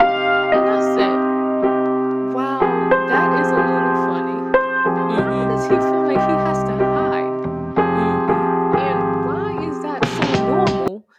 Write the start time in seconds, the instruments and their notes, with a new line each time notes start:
0.00 grand piano C3 C4 D#4 G4, upright piano F5
0.52 grand piano C3 C4 D#4 G4, upright piano D#5
0.98 grand piano C3 C4 D#4 G4
1.62 grand piano C3 C4 D#4 G4
2.60 grand piano F3 C4 G4 G#4
2.91 upright piano C5
3.11 grand piano F3 C4 G4 G#4
3.56 grand piano F3 C4 G4 G#4
4.54 upright piano C5
4.84 grand piano F3 C4 G4 G#4
5.17 fingered electric bass C2, grand piano C3 C4 D#4 G4
5.69 fingered electric bass A#1, grand piano C3 C4 D#4 G4
6.14 fingered electric bass C2, grand piano C3 C4 D#4 G4
6.78 grand piano C3 C4 D#4 G4
6.99 fingered electric bass G1
7.44 fingered electric bass E1
7.76 fingered electric bass F1, grand piano F3 C4 G4 G#4
8.28 fingered electric bass G1, grand piano F3 C4 G4 G#4
8.72 fingered electric bass G#1, grand piano F3 C4 G4 G#4
9.57 fingered electric bass F1
10.00 fingered electric bass B1, grand piano F3 C4 G4 G#4, snare
10.22 snare
10.33 fingered electric bass C2, grand piano C3 C4 D#4 G4, kick, closed hi-hat
10.67 kick, closed hi-hat